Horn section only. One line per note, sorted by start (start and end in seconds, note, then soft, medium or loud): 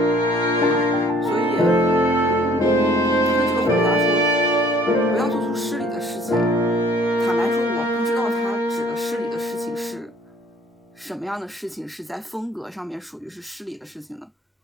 0.00 1.10 A#3 medium
0.00 1.10 D4 medium
0.00 1.10 F4 medium
0.00 1.10 A#4 medium
1.27 2.56 A3 medium
1.27 2.56 C4 medium
1.27 2.56 D#4 medium
1.27 2.56 A4 medium
2.60 3.67 C4 medium
2.60 3.63 D#4 medium
2.60 3.63 A4 medium
2.60 3.67 C5 medium
3.68 5.29 D4 medium
3.68 5.29 F4 medium
3.68 5.29 A4 medium
3.68 5.29 D5 loud
6.32 9.98 A#3 medium
6.32 9.98 A#4 medium